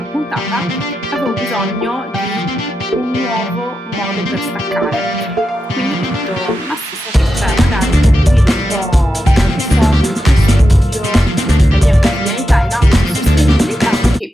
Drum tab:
CC |----------------|----------------|----------------|----------------|
HH |----------------|----------------|----------------|----------------|
SH |----------------|----------------|----------------|----------------|
CP |----------------|----------------|----------------|----------------|
SD |----------------|----------------|----------------|----------------|
BD |----------------|----------------|----------------|----------------|

CC |x---------------|----------------|----------------|----------------|
HH |xxx-x-x-x-x-x-x-|x-x-x-x-x-x-x-x-|xxx-x-x-x-x-x-x-|x-x-x-x-x-x-xxxx|
SH |x-xxx-xxx-xxx-xx|x-xxx-xxx-xxx-xx|x-xxx-xxx-xxx-xx|x-xxx-xxx-xxx-xx|
CP |----x-------x---|----x-------x---|----x-------x---|----x-------x---|
SD |----oooo----o---|----oo-ooooo--o-|----oooo----o---|----oo-o-ooooooo|
BD |o-------o-oo----|o--o--------o--o|o-------o-oo----|o--o------------|